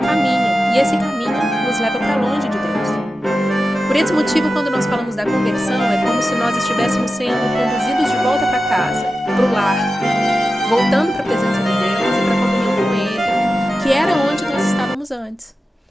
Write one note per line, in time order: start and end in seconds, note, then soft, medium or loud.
0.00 0.72 C2 medium
0.00 0.72 C3 medium
0.00 0.71 D#3 medium
0.00 0.72 G#3 medium
0.00 0.72 C4 medium
0.00 0.72 D#4 medium
0.00 0.73 G#4 medium
0.00 0.97 F5 loud
0.75 0.97 C2 medium
0.75 0.97 C3 medium
0.75 0.97 D#3 medium
0.75 0.96 G#3 medium
0.75 0.97 C4 medium
0.75 0.97 D#4 medium
0.75 0.97 G#4 medium
1.01 1.26 D#5 medium
1.23 1.96 D2 medium
1.23 1.96 D3 medium
1.23 1.95 F3 medium
1.23 1.96 G#3 medium
1.23 1.96 D4 medium
1.23 1.96 F4 medium
1.23 1.96 G#4 loud
1.23 1.97 G#4 medium
1.23 1.29 G#5 medium
1.33 1.39 G5 medium
1.40 1.50 G#5 loud
1.51 1.97 G5 loud
1.98 2.70 G#1 loud
1.98 2.71 G#1 medium
1.98 2.71 G#2 medium
1.98 2.70 F3 medium
1.98 2.70 G#3 medium
1.98 2.71 D4 medium
1.98 2.71 F4 medium
1.98 2.71 G#4 medium
1.98 2.72 G#4 medium
1.98 2.12 F5 medium
2.25 2.36 D#5 medium
2.50 2.96 D5 medium
2.74 2.95 D2 medium
2.74 2.95 D3 medium
2.74 2.95 F3 medium
2.74 2.95 G#3 medium
2.74 2.95 D4 medium
2.74 2.95 F4 medium
2.74 2.95 G#4 medium
3.22 3.96 G1 medium
3.22 3.96 G2 medium
3.22 3.95 D3 medium
3.22 3.96 G3 medium
3.22 3.96 C4 medium
3.22 3.96 D4 medium
3.22 3.96 G4 medium
3.22 3.48 C5 medium
3.26 3.97 G4 medium
3.50 3.73 D5 loud
3.75 4.01 C5 medium
3.99 4.21 D2 medium
3.99 4.21 D3 medium
3.99 4.21 G3 medium
3.99 4.21 C4 medium
3.99 4.21 D4 medium
3.99 4.21 G4 medium
3.99 4.98 B4 medium
4.24 4.46 G1 medium
4.24 4.46 G2 medium
4.24 4.46 D3 medium
4.24 4.46 G3 medium
4.24 4.46 B3 medium
4.24 4.46 D4 medium
4.24 4.46 G4 medium
4.74 4.97 D2 medium
4.74 4.96 D3 medium
4.74 4.96 G3 medium
4.74 4.96 B3 medium
4.74 4.97 D4 medium
4.74 4.97 G4 medium
5.23 5.98 C2 medium
5.23 5.98 C3 medium
5.23 5.97 D#3 medium
5.23 5.98 G3 medium
5.23 5.98 C4 medium
5.23 5.99 D#4 medium
5.23 5.50 C5 medium
5.23 7.23 D#5 medium
5.27 5.99 D#4 medium
5.54 5.65 D5 medium
5.67 5.79 G5 medium
5.79 6.02 F5 loud
6.00 6.74 G1 medium
6.00 6.74 G2 medium
6.00 6.73 D#3 medium
6.00 6.74 G3 medium
6.00 6.74 C4 medium
6.00 6.74 D#4 medium
6.00 6.75 D#4 medium
6.05 7.00 D#5 medium
6.77 6.98 C2 medium
6.77 6.99 C2 medium
6.77 6.99 C3 medium
6.77 6.99 D3 medium
6.77 6.99 G3 medium
6.77 6.99 C4 medium
6.77 6.99 D4 medium
6.77 6.99 D#4 medium
7.25 7.99 D2 medium
7.25 7.99 D2 loud
7.25 7.99 D3 medium
7.25 7.98 A3 medium
7.25 7.99 C4 medium
7.25 7.99 D4 medium
7.25 7.99 F#4 medium
7.25 8.00 F#4 medium
7.25 7.54 D5 medium
7.25 9.29 F#5 loud
7.54 7.65 E5 medium
7.66 7.77 A5 medium
7.79 7.90 G5 loud
8.02 8.74 A1 medium
8.02 8.74 A2 medium
8.02 8.73 D3 medium
8.02 8.74 A3 medium
8.02 8.74 C4 medium
8.02 8.75 C4 medium
8.02 8.74 D4 medium
8.02 8.74 F#4 medium
8.02 8.75 F#4 medium
8.02 8.99 F#5 loud
8.77 8.99 D2 medium
8.77 8.99 D2 loud
8.77 8.99 D3 medium
8.77 8.99 A3 medium
8.77 8.99 C4 medium
8.77 8.99 D4 medium
8.77 8.99 F#4 medium
9.25 9.98 G1 loud
9.25 9.98 G1 medium
9.25 9.98 G2 medium
9.25 9.97 D3 medium
9.25 9.98 G3 medium
9.25 9.98 B3 medium
9.25 9.98 F4 medium
9.25 9.99 F4 medium
9.25 9.98 G4 medium
9.25 9.51 D5 medium
9.25 11.28 G5 loud
9.53 9.65 D#5 medium
9.65 9.77 G#5 medium
9.77 9.88 G5 loud
10.00 10.73 D2 loud
10.00 10.73 D2 medium
10.00 10.73 D3 loud
10.00 10.73 G3 medium
10.00 10.73 B3 medium
10.00 10.73 F4 medium
10.00 10.73 G4 medium
10.00 10.25 F5 medium
10.04 10.74 F4 medium
10.27 10.50 F5 loud
10.52 10.63 G5 loud
10.64 10.70 C6 loud
10.76 10.98 G1 loud
10.76 10.98 G1 medium
10.76 10.98 G2 medium
10.76 10.98 D3 medium
10.76 10.98 G3 medium
10.76 10.97 B3 medium
10.76 10.98 B3 medium
10.76 10.97 F4 medium
10.76 10.98 F4 medium
10.76 10.97 G4 medium
10.76 10.88 B5 loud
11.02 11.26 A#1 medium
11.02 11.13 G5 medium
11.08 11.14 A1 medium
11.14 11.20 A#1 medium
11.20 11.26 B1 medium
11.20 11.96 D#3 medium
11.25 11.97 C2 medium
11.25 11.98 C2 loud
11.25 11.98 C3 medium
11.25 11.97 G3 medium
11.25 11.98 C4 medium
11.25 11.98 D#4 medium
11.25 11.98 G4 medium
11.25 11.50 C5 medium
11.25 12.79 F5 loud
11.53 11.58 D5 medium
11.65 11.99 D#5 medium
11.99 12.73 G1 loud
11.99 12.74 G1 loud
11.99 12.73 G2 loud
11.99 12.72 D#3 medium
11.99 12.73 G3 medium
11.99 12.73 C4 medium
11.99 12.74 C4 medium
11.99 12.74 D#4 medium
11.99 12.74 G4 medium
12.04 13.00 C5 medium
12.51 12.63 C5 loud
12.64 12.79 G#4 medium
12.77 12.99 C2 medium
12.77 12.99 C3 medium
12.77 12.98 D#3 medium
12.77 12.99 G3 medium
12.77 12.99 C4 medium
12.77 12.99 D#4 medium
12.77 13.28 G4 medium
12.77 12.99 G4 medium
12.77 13.27 D#5 medium
13.05 13.16 D5 medium
13.18 13.68 F5 loud
13.26 14.00 G1 medium
13.26 14.00 G1 loud
13.26 14.00 G2 medium
13.26 13.99 F3 medium
13.26 13.99 A#3 medium
13.26 14.00 A#3 medium
13.26 14.00 D4 medium
13.26 14.00 F4 medium
13.26 14.00 G4 medium
13.26 14.95 F5 medium
13.30 14.01 G4 medium
13.69 13.79 D#5 medium
13.81 14.31 D5 medium
14.03 14.25 D2 medium
14.03 14.25 D3 medium
14.03 14.25 F3 medium
14.03 14.25 A#3 medium
14.03 14.25 D4 medium
14.03 14.25 F4 medium
14.03 14.25 G4 medium
14.31 14.36 C5 medium
14.44 14.49 A#4 medium
14.52 14.95 G1 medium
14.52 14.95 G2 medium
14.52 14.95 F3 medium
14.52 14.95 A#3 medium
14.52 14.95 D4 medium
14.52 14.95 F4 medium
14.52 14.95 G4 medium
14.56 14.95 D5 medium